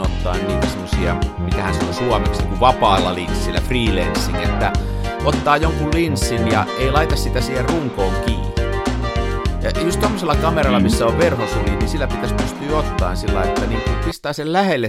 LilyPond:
<<
  \new Staff \with { instrumentName = "Horn section" } { \time 4/4 \key f \dorian \tempo 4 = 102 r2 r8. <aes g' c''>16 r16 <aes g' c''>8. | r2 r8. <aes g' c''>16 r16 <c' aes' ees''>8. | r2 r8. <bes g' d''>16 r16 <bes g' d''>8. | r2 r8. <bes g' d''>16 r16 <bes g' d''>8. |
r2 r8. <aes g' c''>16 r16 <aes g' c''>8. | r2 r8. <aes g' c''>16 r16 <aes g' c''>8. | }
  \new Staff \with { instrumentName = "Analog polysynth" } { \time 4/4 \key f \dorian r8 <aes f' g' ees''>8 r8 <aes f' g' f''>8 r8 <aes f' g' ees''>8 r8 <aes f' g' ees''>8 | r8 <aes f' g' ees''>8 r8 <aes f' g' ees''>8 r8 <aes f' g' bes'>8 r8 <aes f' g' f''>8 | r8 <bes f' g' d''>8 r8 <bes f' g' d''>8 r8 <bes f' g' d''>8 r8 <bes f' g' d''>8 | r8 <bes f' g' f''>8 r8 <bes f' g' d''>8 r8 <bes f' g' d''>8 r8 <bes f' g' d''>8 |
r8 <aes f' g' ees''>8 r8 <aes f' g' ees''>8 r8 <aes f' g' bes'>8 r8 <aes f' g' f''>8 | r8 <aes f' g' ees''>8 r8 <aes f' g' ees''>8 r8 <aes f' g' f''>8 r8 <aes f' g' ees''>8 | }
  \new Staff \with { instrumentName = "String section" } { \time 4/4 \key f \dorian <f aes ees' g''>1~ | <f aes ees' g''>1 | <g f' bes'>1~ | <g f' bes'>1 |
<f aes ees' g'>1~ | <f aes ees' g'>1 | }
  \new Staff \with { instrumentName = "FM bass" } { \clef bass \time 4/4 \key f \dorian f,,8. c,8 r16 c,8 f,16 f,16 r16 ees,16 f,16 r16 aes,,16 ges,,16 | f,,8. aes,,8 r16 f,,8 f,,8 f,,8 aes,,8 aes,,8 | g,,8. d,8 r16 d,8 g,16 g,16 r16 f,16 g,16 r16 bes,,16 aes,,16 | g,,8. bes,,8 r16 g,,8 g,,8 g,,8 bes,,8 ges,,8 |
f,,8. c,8 r16 c,8 f,16 f,16 r16 ees,16 f,16 r16 aes,,16 ges,,16 | f,,8. aes,,8 r16 f,,8 f,,8 f,,8 aes,,8 aes,,8 | }
  \new DrumStaff \with { instrumentName = "Drums" } \drummode { \time 4/4 <cymc bd>16 hh16 hh16 hh16 <hc sn>16 hh16 <hho bd>16 hh16 <hh bd>8 <hh bd>16 hh16 <hc sn>16 hh16 hh16 <hh bd>16 | <hh bd>16 hh16 hh16 hh16 <hc sn>16 hh16 hho16 hh16 <hh bd>16 hh16 <hh bd>16 hh16 <hc sn>8 <hh bd>16 hh16 | <hh bd>8 hh16 hh16 <hc sn>16 hh16 <hho bd>16 hh16 <hh bd>8 <hh bd>16 hh16 <hc sn>16 hh16 hh16 <hh bd>16 | <hh bd>16 hh16 hh16 hh16 <hc sn>8 hho16 hh16 <hh bd>16 hh16 <hh bd>16 hh16 <hc sn>16 hh16 <hho bd>16 hh16 |
<hh bd>16 hh16 hh16 hh16 <hc sn>8 <hho bd>16 hh16 <hh bd>16 hh16 <hh bd>16 hh16 <hc sn>8 hh16 <hh bd>16 | <hh bd>16 hh16 hh16 hh16 <hc sn>16 hh16 hho16 hh16 <hh bd>8 <hh bd>16 hh16 <hc sn>8 <hh bd>16 hh16 | }
>>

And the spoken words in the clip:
ottaa niitä semmoisia, mitähän se on suomeksi, niin kuin vapaalla linssillä, freelancing, että ottaa jonkun linssin ja ei laita sitä siihen runkoon kiinni ja just tuommoisella kameralla, mm-hmm. missä on verhosuli, niin sillä pitäisi pystyä ottaa sillä, että niin kun pistää sen lähelle